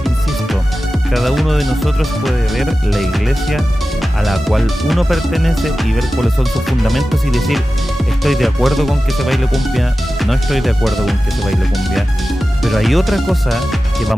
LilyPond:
<<
  \new Staff \with { instrumentName = "Digital synth lead" } { \time 4/4 \key a \major \tempo 4 = 136 e'''8 d'''8 fis'''8 r16 fis'''8 r16 e'''8 r16 fis'''8 r16 | e'''8 d'''8 fis'''8 r16 fis'''8 r16 e'''8 r16 fis'''8 r16 | d'''8 cis'''8 e'''8 r16 e'''8 r16 d'''8 r16 e'''8 r16 | fis'''8 e'''8 a'''8 r16 e'''8 r16 cis'''8 r16 b''8 r16 |
cis'''8 b''8 cis'''8 r16 cis'''8 r16 cis'''8 r16 cis'''8 r16 | e'''8 d'''8 fis'''8 r16 fis'''8 r16 e'''8 r16 fis'''8 r16 | fis'''8 e'''8 gis'''8 r16 gis'''8 r16 fis'''8 r16 gis'''8 r16 | eis'''8 d'''8 eis'''8 r16 eis'''8 r16 cis'''8 r16 cis'''8 r16 | }
  \new Staff \with { instrumentName = "Supersaw synth" } { \time 4/4 \key a \major e''8 d''8 fis''8 r16 fis''8 r16 e''8 r16 fis''8 r16 | e''8 d''8 fis''8 r16 fis''8 r16 e''8 r16 fis''8 r16 | d''8 cis''8 e''8 r16 e''8 r16 d''8 r16 e''8 r16 | fis''8 e''8 a''8 r16 e''8 r16 cis''8 r16 b'8 r16 |
cis''8 b'8 cis''8 r16 cis''8 r16 cis''8 r16 cis''8 r16 | e''8 d''8 fis''8 r16 fis''8 r16 e''8 r16 fis''8 r16 | fis''8 e''8 gis''8 r16 gis''8 r16 fis''8 r16 gis''8 r16 | eis''8 d''8 eis''8 r16 eis''8 r16 cis''8 r16 cis''8 r16 | }
  \new Staff \with { instrumentName = "Analog synth pad" } { \time 4/4 \key a \major <e a cis' a'>16 <e a cis' a'>16 <e a cis' a'>8 r16 <e a cis' a'>8 r8. <e a cis' a'>8 r16 <e a cis' a'>8 <e a cis' a'>16 | <e a cis' a'>16 <e a cis' a'>16 <e a cis' a'>8 r16 <e a cis' a'>8 r8. <e a cis' a'>8 r16 <e a cis' a'>8 <e a cis' a'>16 | <e a d' fis'>16 <e a d' fis'>16 <e a d' fis'>8 r16 <e a d' fis'>8 r8. <e a d' fis'>8 r16 <e a d' fis'>8 <e a d' fis'>16 | <e a d' fis'>16 <e a d' fis'>16 <e a d' fis'>8 r16 <e a d' fis'>8 r8. <e a d' fis'>8 r16 <e a d' fis'>8 <e a d' fis'>16 |
<e a cis' fis'>16 <e a cis' fis'>16 <e a cis' fis'>8 r16 <e a cis' fis'>8 r8. <e a cis' fis'>8 r16 <e a cis' fis'>8 <e a cis' fis'>16 | <e gis b gis'>16 <e gis b gis'>16 <e gis b gis'>8 r16 <e gis b gis'>8 r8. <e gis b gis'>8 r16 <e gis b gis'>8 <e gis b gis'>16 | <d fis b fis'>16 <d fis b fis'>16 <d fis b fis'>8 r16 <d fis b fis'>8 r8. <d fis b fis'>8 r16 <d fis b fis'>8 <d fis b fis'>16 | <cis eis gis eis'>16 <cis eis gis eis'>16 <cis eis gis eis'>8 r16 <cis eis gis eis'>8 r8. <cis eis gis eis'>8 r16 <cis eis gis eis'>8 <cis eis gis eis'>16 | }
  \new Staff \with { instrumentName = "Analog synth bass" } { \clef bass \time 4/4 \key a \major r16 a,,16 a,,16 a,16 r16 a,,16 a,,16 a,,16 r16 e,,16 a,16 b,,16 r16 a,,16 a,,16 a,,16 | r16 a,,16 a,,16 a,16 r16 a,,16 a,,16 a,,16 r16 e,,16 a,16 b,,16 r16 a,,16 a,,16 a,,16 | r16 d,16 d,16 d,,16 r16 d,16 d,16 d,16 r16 a,,16 d,,16 e,16 r16 d,16 d,16 d,16 | r16 d,16 d,16 d,,16 r16 d,16 d,16 d,16 r16 a,,16 d,,16 e,16 r16 d,16 d,16 d,16 |
r16 fis,,16 fis,,16 fis,16 r16 fis,,16 fis,,16 fis,,16 r16 e,,16 fis,16 gis,,16 r16 fis,,16 fis,,16 fis,,16 | r16 e,,16 e,,16 e,16 r16 e,,16 e,,16 e,,16 r16 d,,16 e,16 fis,,16 r16 e,,16 e,,16 e,,16 | r16 b,,16 b,,16 fis,,16 r16 b,,16 b,,16 b,,16 r16 a,,16 fis,,16 cis,16 r16 b,,16 b,,16 b,,16 | r16 cis,16 cis,16 gis,,16 r16 cis,16 cis,16 cis,16 r16 b,,16 gis,,16 d,16 r16 cis,16 cis,16 cis,16 | }
  \new DrumStaff \with { instrumentName = "Drums" } \drummode { \time 4/4 <hh bd>8 hho16 hh16 <hc hh bd>8 hho16 hh16 <hh bd>16 <hc cgho>16 hho16 hh16 <hc cgho hh bd>8 hho16 <cgho hh>16 | <hh bd>8 hho16 hh16 <hc hh bd>8 hho16 <cgho hh>16 <hh bd>8 hho16 hh16 <hc hh bd>16 hc16 hho16 hh16 | <hh bd>8 hho16 hh16 <hc hh bd>8 hho16 hh16 <hh bd>16 <hc cgho>16 hho16 hh16 <hc cgho hh bd>8 hho16 <cgho hh>16 | <hh bd>8 <cgho hho>16 hh16 <hc hh bd>8 hho16 <cgho hh>16 <hh bd>8 hho16 hh16 <hc hh bd>16 hc16 hho16 hh16 |
<hh bd>8 <hho cymr>16 hh16 <hc hh bd>8 <hho cymr>16 hh16 <hh bd>16 <hc cgho>16 <hho cymr>16 hh16 <hc cgho hh bd>8 <hho cymr>16 <cgho hh>16 | <hh bd>8 <hho cymr>16 hh16 <hc hh bd>8 <hho cymr>16 <cgho hh>16 <hh bd>8 <hho cymr>16 hh16 <hc hh bd>16 hc16 <hho cymr>16 hh16 | <hh bd>8 <hho cymr>16 hh16 <hc hh bd>8 <hho cymr>16 hh16 <hh bd>16 <hc cgho>16 <hho cymr>16 hh16 <hc cgho hh bd>8 <hho cymr>16 <cgho hh>16 | <hh bd>8 <cgho hho cymr>16 hh16 <hc hh bd>8 <hho cymr>16 <cgho hh>16 <hh bd>8 <hho cymr>16 hh16 <hc hh bd>16 hc16 <hho cymr>16 hh16 | }
>>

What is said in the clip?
Insisto, cada uno de nosotros puede ver la iglesia a la cual uno pertenece y ver cuáles son sus fundamentos y decir, estoy de acuerdo con que se baile cumbia, no estoy de acuerdo con que se baile cumbia, pero hay otra cosa que va